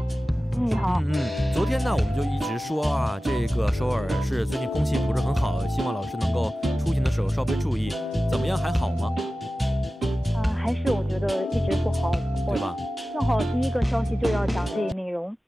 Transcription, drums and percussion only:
0.10 closed hi-hat, cabasa
0.29 kick, high tom
0.52 mid tom, cabasa
0.71 mid tom, cabasa
0.95 floor tom
1.14 crash, cabasa
1.37 closed hi-hat
1.56 closed hi-hat, cabasa
1.79 closed hi-hat, cabasa
1.98 kick, cross-stick, closed hi-hat
2.21 closed hi-hat, cabasa
2.41 closed hi-hat
2.64 closed hi-hat
2.82 closed hi-hat, cabasa
3.06 closed hi-hat
3.25 closed hi-hat, cabasa
3.48 closed hi-hat, cabasa
3.68 kick, cross-stick, closed hi-hat
3.90 closed hi-hat, cabasa
4.09 closed hi-hat, cabasa
4.32 closed hi-hat
4.52 closed hi-hat, cabasa
4.75 closed hi-hat
4.94 closed hi-hat, cabasa
5.16 closed hi-hat, cabasa
5.36 kick, cross-stick, closed hi-hat
5.59 closed hi-hat, cabasa
5.79 closed hi-hat
6.02 closed hi-hat
6.21 closed hi-hat, cabasa
6.44 closed hi-hat
6.63 closed hi-hat, cabasa
6.86 closed hi-hat, cabasa
7.06 kick, cross-stick, closed hi-hat
7.29 closed hi-hat, cabasa
7.47 closed hi-hat, cabasa
7.71 closed hi-hat
7.90 closed hi-hat, cabasa
8.14 closed hi-hat
8.33 closed hi-hat, cabasa
8.56 closed hi-hat, cabasa
8.75 kick, cross-stick, closed hi-hat
8.98 closed hi-hat, cabasa
9.18 closed hi-hat
9.41 closed hi-hat
9.60 closed hi-hat, cabasa
9.83 closed hi-hat
10.02 closed hi-hat, cabasa
10.25 closed hi-hat, cabasa
10.44 kick, cross-stick, closed hi-hat
10.67 closed hi-hat, cabasa
10.86 closed hi-hat, cabasa
11.10 closed hi-hat
11.29 closed hi-hat, cabasa
11.52 closed hi-hat
11.71 closed hi-hat, cabasa
11.94 closed hi-hat, cabasa
12.13 kick, cross-stick, closed hi-hat
12.36 closed hi-hat, cabasa
12.56 closed hi-hat
12.78 closed hi-hat
12.97 closed hi-hat, cabasa
13.20 closed hi-hat
13.40 closed hi-hat, cabasa
13.63 closed hi-hat, cabasa
13.82 kick, snare
14.05 cabasa
14.24 snare, cabasa
14.48 snare
14.66 closed hi-hat, cabasa

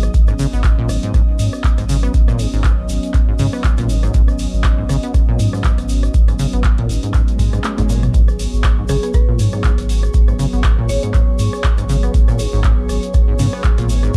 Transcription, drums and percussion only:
0.02 cross-stick, closed hi-hat, shaker
0.14 kick, closed hi-hat, shaker
0.28 cross-stick, shaker
0.39 open hi-hat, shaker
0.53 shaker
0.64 kick, cross-stick, clap, closed hi-hat, shaker
0.89 cross-stick, open hi-hat, shaker
1.03 closed hi-hat, shaker
1.14 kick, cross-stick, closed hi-hat, shaker
1.39 open hi-hat, shaker
1.53 cross-stick, shaker
1.64 kick, clap, closed hi-hat, shaker
1.78 cross-stick, closed hi-hat, shaker
1.89 open hi-hat, shaker
2.03 cross-stick, closed hi-hat, shaker
2.14 kick, closed hi-hat, shaker
2.28 cross-stick, shaker
2.39 open hi-hat, shaker
2.53 shaker
2.64 kick, cross-stick, clap, closed hi-hat, shaker
2.89 open hi-hat, shaker
3.03 closed hi-hat, shaker
3.14 kick, cross-stick, clap, closed hi-hat, shaker
3.39 open hi-hat, shaker
3.53 cross-stick, shaker
3.64 kick, clap, closed hi-hat, shaker
3.77 cross-stick, closed hi-hat, shaker
3.89 open hi-hat, shaker
4.03 cross-stick, closed hi-hat, shaker
4.14 kick, closed hi-hat, shaker
4.28 cross-stick, shaker
4.39 open hi-hat, shaker
4.53 shaker
4.64 kick, cross-stick, clap, closed hi-hat, shaker
4.89 cross-stick, open hi-hat, shaker
5.03 closed hi-hat, shaker
5.14 kick, cross-stick, closed hi-hat, shaker
5.39 open hi-hat, shaker
5.53 cross-stick, shaker
5.64 kick, clap, closed hi-hat, shaker
5.78 cross-stick, closed hi-hat, shaker
5.89 open hi-hat, shaker
6.03 cross-stick, closed hi-hat, shaker
6.14 kick, closed hi-hat, shaker
6.28 cross-stick, closed hi-hat, shaker
6.39 open hi-hat, shaker
6.53 closed hi-hat, shaker
6.64 kick, cross-stick, clap, closed hi-hat, shaker
6.78 closed hi-hat
6.89 open hi-hat, shaker
7.03 closed hi-hat, shaker
7.14 kick, cross-stick, clap, closed hi-hat, shaker
7.28 closed hi-hat, shaker
7.39 kick, open hi-hat, shaker
7.53 cross-stick, closed hi-hat, shaker
7.64 clap, closed hi-hat, high tom, shaker
7.78 cross-stick, closed hi-hat, high tom, shaker
7.89 open hi-hat, shaker
8.03 cross-stick, closed hi-hat, mid tom, shaker
8.14 kick, closed hi-hat, shaker
8.28 cross-stick, shaker
8.39 open hi-hat, shaker
8.53 shaker
8.64 kick, cross-stick, clap, closed hi-hat, shaker
8.88 cross-stick, open hi-hat, shaker
9.03 closed hi-hat, shaker
9.14 kick, cross-stick, closed hi-hat, shaker
9.39 open hi-hat, shaker
9.52 cross-stick, shaker
9.64 kick, clap, closed hi-hat, shaker
9.78 cross-stick, closed hi-hat, shaker
9.89 open hi-hat, shaker
10.03 cross-stick, shaker
10.14 kick, closed hi-hat, shaker
10.28 cross-stick, shaker
10.39 open hi-hat, shaker
10.53 shaker
10.64 kick, cross-stick, clap, closed hi-hat, shaker
10.89 open hi-hat, shaker
11.03 closed hi-hat, shaker
11.14 kick, cross-stick, clap, closed hi-hat, shaker
11.39 open hi-hat, shaker
11.53 cross-stick, shaker
11.64 kick, clap, closed hi-hat, shaker
11.78 cross-stick, closed hi-hat, shaker
11.89 open hi-hat, shaker
12.03 cross-stick, closed hi-hat, shaker
12.14 kick, closed hi-hat, shaker
12.28 cross-stick, shaker
12.39 open hi-hat, shaker
12.53 shaker
12.64 kick, cross-stick, clap, closed hi-hat, shaker
12.89 cross-stick, open hi-hat, shaker
13.03 closed hi-hat, shaker
13.14 kick, cross-stick, closed hi-hat, shaker
13.39 open hi-hat, shaker
13.53 cross-stick, shaker
13.64 kick, clap, closed hi-hat, shaker
13.78 cross-stick, closed hi-hat, shaker
13.89 open hi-hat, shaker
14.03 cross-stick, closed hi-hat, shaker

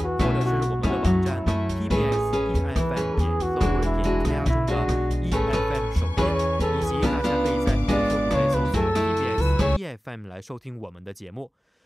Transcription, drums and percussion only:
0.19 kick, cross-stick, closed hi-hat
0.41 closed hi-hat
0.62 closed hi-hat
0.83 kick, cross-stick, closed hi-hat
1.05 kick, closed hi-hat
1.26 closed hi-hat
1.48 cross-stick, closed hi-hat
1.69 kick, closed hi-hat
1.90 kick, closed hi-hat
2.12 cross-stick, closed hi-hat
2.33 closed hi-hat
2.54 kick, closed hi-hat
2.76 kick, cross-stick, closed hi-hat
2.97 closed hi-hat
3.19 closed hi-hat
3.40 kick, closed hi-hat
3.61 kick, cross-stick, closed hi-hat
3.82 closed hi-hat
4.04 closed hi-hat
4.25 kick, cross-stick, closed hi-hat
4.46 kick, closed hi-hat
4.67 closed hi-hat
4.89 cross-stick, closed hi-hat
5.10 kick, closed hi-hat
5.32 kick, closed hi-hat
5.53 cross-stick, closed hi-hat
5.75 closed hi-hat
5.96 kick, closed hi-hat
6.17 kick, cross-stick, closed hi-hat
6.39 closed hi-hat
6.60 closed hi-hat
6.81 kick, closed hi-hat
7.03 kick, cross-stick, closed hi-hat
7.24 closed hi-hat
7.46 closed hi-hat
7.67 kick, cross-stick, closed hi-hat
7.88 kick, closed hi-hat
8.10 closed hi-hat
8.31 cross-stick, closed hi-hat
8.52 kick, closed hi-hat
8.74 kick, closed hi-hat
8.95 cross-stick, closed hi-hat
9.17 closed hi-hat
9.38 kick, closed hi-hat
9.59 kick, cross-stick, closed hi-hat

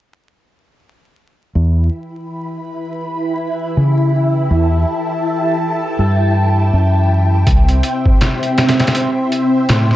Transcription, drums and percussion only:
7.47 kick, closed hi-hat
7.69 closed hi-hat
7.83 closed hi-hat
8.06 kick
8.21 snare, closed hi-hat
8.43 closed hi-hat
8.58 snare, closed hi-hat
8.68 snare, closed hi-hat
8.79 snare, closed hi-hat
8.87 snare, closed hi-hat
8.95 closed hi-hat
9.32 closed hi-hat
9.69 snare, closed hi-hat
9.91 snare

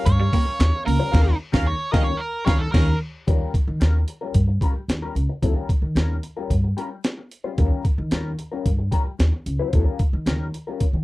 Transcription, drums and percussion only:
0.06 kick, closed hi-hat
0.33 kick, open hi-hat
0.60 snare, clap, closed hi-hat
0.88 open hi-hat
1.14 kick, snare, crash
1.53 kick, snare
1.94 kick, snare
2.47 kick, snare
2.74 kick, snare, crash
3.28 kick, closed hi-hat
3.54 kick, closed hi-hat
3.81 snare, closed hi-hat
4.08 closed hi-hat
4.34 kick, closed hi-hat
4.61 kick, closed hi-hat
4.89 snare, closed hi-hat
5.16 closed hi-hat
5.43 kick, closed hi-hat
5.69 kick, closed hi-hat
5.96 snare, closed hi-hat
6.23 closed hi-hat
6.50 kick, closed hi-hat
6.78 closed hi-hat
7.04 snare, closed hi-hat
7.31 closed hi-hat
7.58 kick, closed hi-hat
7.85 kick, closed hi-hat
8.11 snare, closed hi-hat
8.39 closed hi-hat
8.66 kick, closed hi-hat
8.92 kick, closed hi-hat
9.20 snare, closed hi-hat
9.46 closed hi-hat
9.73 kick, closed hi-hat
9.99 kick, closed hi-hat
10.26 snare, closed hi-hat
10.54 closed hi-hat
10.80 kick, closed hi-hat

